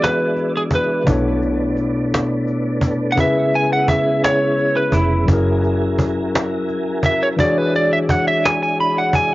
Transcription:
0.00 1.02 E3 medium
0.00 1.05 G#3 medium
0.00 1.02 B3 medium
0.00 1.03 D4 medium
0.00 1.05 D4 medium
0.00 1.03 E4 medium
0.00 1.04 F#4 medium
0.00 1.05 G#4 medium
0.00 0.52 B4 medium
0.00 1.05 D5 medium
0.00 cajon slap loud
0.37 cajon slap soft
0.57 0.62 G#4 medium
0.71 1.03 A#1 medium
0.71 cajon bass medium
0.75 1.06 B4 medium
1.04 3.18 B1 medium
1.04 3.12 B2 medium
1.04 3.13 B3 medium
1.04 3.14 D4 medium
1.04 cajon bass loud
1.08 3.16 A3 medium
1.08 5.25 B3 medium
1.08 3.16 D4 medium
1.08 3.15 E4 medium
1.08 3.15 A4 medium
1.08 3.16 C#5 medium
1.42 cajon slap soft
1.77 cajon slap soft
2.14 cajon slap loud
2.48 cajon slap soft
2.81 cajon bass medium
3.12 5.23 C#3 medium
3.12 3.18 F#5 medium
3.17 4.89 C#2 loud
3.17 5.26 C#3 medium
3.17 5.26 G#3 medium
3.17 5.24 C#4 soft
3.17 9.35 E4 medium
3.17 5.25 E4 medium
3.17 3.55 E5 medium
3.17 cajon bass medium
3.21 5.26 G#4 medium
3.21 5.27 B4 medium
3.53 3.72 G#5 medium
3.53 cajon slap soft
3.73 3.90 F#5 medium
3.88 4.24 E5 medium
3.88 cajon bass loud
4.24 4.78 C#5 medium
4.24 cajon slap loud
4.58 cajon slap soft
4.77 4.94 B4 medium
4.92 5.24 F1 medium
4.92 5.26 E4 medium
4.92 cajon bass medium
5.26 7.39 F#1 loud
5.26 7.33 F#3 medium
5.26 7.37 F#3 medium
5.26 7.34 C#4 medium
5.26 7.35 E4 medium
5.26 7.37 G#4 medium
5.26 7.36 A#4 medium
5.26 cajon bass medium
5.32 7.36 G#4 medium
5.32 7.37 A#4 medium
5.64 cajon slap soft
5.99 cajon bass loud
6.35 cajon slap loud
6.69 cajon slap soft
7.03 7.23 E5 medium
7.03 cajon bass medium
7.23 7.28 C#5 medium
7.36 9.35 E3 medium
7.36 9.35 G#3 medium
7.36 9.35 D4 medium
7.36 9.35 F#4 medium
7.36 7.58 D5 medium
7.36 cajon bass loud
7.42 9.35 G#4 medium
7.42 9.35 C#5 medium
7.58 7.75 B4 medium
7.74 7.91 D5 medium
7.74 cajon slap soft
7.93 7.98 E5 medium
8.09 8.27 F#5 medium
8.09 cajon bass loud
8.28 8.45 E5 medium
8.45 8.62 G#5 loud
8.45 cajon slap loud
8.63 8.80 G#5 loud
8.80 8.98 B5 loud
8.80 cajon slap soft
8.98 9.15 F#5 loud
9.13 9.33 G#5 loud
9.13 cajon bass medium

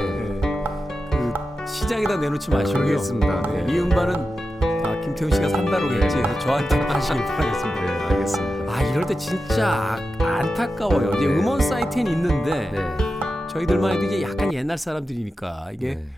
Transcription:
0.00 1.17 G2 medium
0.00 0.58 A4 medium
0.00 0.96 D5 medium
0.31 calabash click soft
0.42 1.10 D3 medium
0.42 calabash thump medium
0.42 calabash click soft
0.54 calabash click soft
0.66 calabash click medium
0.77 calabash click soft
0.90 2.04 C#5 medium
1.12 2.57 D3 medium
1.12 calabash thump medium
1.35 calabash click medium
1.58 2.57 F#4 medium
1.81 3.81 A3 medium
1.81 calabash thump medium
2.05 3.74 D4 medium
2.05 calabash click medium
2.51 3.97 G2 medium
2.51 calabash thump medium
2.75 3.74 D5 medium
2.75 calabash click medium
3.11 calabash click soft
3.21 3.97 D3 medium
3.21 calabash thump medium
3.21 calabash click soft
3.33 calabash click soft
3.44 calabash click medium
3.57 calabash click soft
3.68 4.37 C#5 medium
3.91 5.36 A2 medium
3.91 calabash thump medium
4.15 calabash click medium
4.38 5.52 C#5 medium
4.61 5.36 E3 medium
4.61 calabash thump medium
4.85 6.17 A4 medium
4.85 calabash click medium
5.31 6.76 G2 medium
5.31 5.90 F#5 medium
5.31 calabash thump medium
5.31 calabash click soft
5.43 5.96 G5 medium
5.43 calabash click soft
5.54 5.78 E5 medium
5.54 calabash click medium
5.67 6.01 D5 medium
5.78 6.82 E5 medium
5.78 calabash click soft
5.90 6.86 F#5 medium
5.90 calabash click soft
6.01 6.69 D3 medium
6.01 6.30 D5 medium
6.01 calabash thump medium
6.13 6.47 B4 medium
6.24 6.77 C#5 medium
6.24 calabash click medium
6.36 7.47 D5 medium
6.48 6.71 B4 medium
6.48 calabash click soft
6.59 7.05 A4 medium
6.59 calabash click soft
6.71 8.16 D3 medium
6.71 7.52 B4 medium
6.71 calabash thump medium
6.83 7.23 F#4 medium
6.83 calabash click soft
6.94 7.17 G4 medium
6.94 calabash click medium
7.05 7.64 A4 medium
7.05 calabash click soft
7.17 7.41 G4 medium
7.17 calabash click soft
7.29 7.82 F#4 medium
7.29 calabash click soft
7.40 9.41 A3 medium
7.40 7.76 G4 medium
7.40 calabash thump medium
7.53 7.87 B4 medium
7.63 8.96 A4 medium
7.63 calabash click soft
7.76 7.99 G4 medium
7.87 9.10 B4 medium
7.99 9.41 G4 medium
8.10 9.55 G2 medium
8.10 calabash thump medium
8.34 9.33 D5 medium
8.34 calabash click medium
8.69 calabash click soft
8.80 9.55 D3 medium
8.80 calabash thump medium
8.80 calabash click soft
8.92 calabash click soft
9.03 calabash click medium
9.15 calabash click soft
9.27 9.97 C#5 medium
9.50 10.95 A2 medium
9.50 calabash thump medium
9.73 calabash click medium
9.97 11.12 C#5 medium
10.20 10.95 E3 medium
10.20 calabash thump medium
10.43 11.75 A4 medium
10.43 calabash click medium
10.90 12.34 G2 medium
10.90 calabash thump medium
11.12 12.12 D5 medium
11.12 calabash click medium
11.47 calabash click soft
11.59 12.28 D3 medium
11.59 calabash thump medium
11.59 calabash click soft
11.71 calabash click soft
11.82 calabash click medium
11.95 calabash click soft
12.06 13.20 C#5 medium
12.29 13.74 D3 medium
12.29 calabash thump medium
12.52 calabash click medium
12.76 13.74 F#4 medium
12.99 14.51 A3 medium
12.99 calabash thump medium
13.22 14.51 D4 medium
13.22 calabash click medium
13.68 14.51 G2 medium
13.68 calabash thump medium
13.91 14.51 D5 medium
13.91 calabash click medium
14.26 calabash click soft
14.38 14.51 D3 medium
14.38 calabash thump medium
14.38 calabash click soft

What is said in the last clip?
예. 그 시장에다 내놓지 마시고요. 그러겠습니다. 네, 네, 이 네. 음반은 아, 김태훈 씨가 산다로겠지. 네, 네. 그래서 저한테 파시길 바라겠습니다. 네, 알겠습니다. 아, 이럴 때 진짜 아- 안타까워요. 이제 네. 음원 사이트엔 있는데 네. 저희들만 해도 이제 약간 옛날 사람들이니까 이게 네.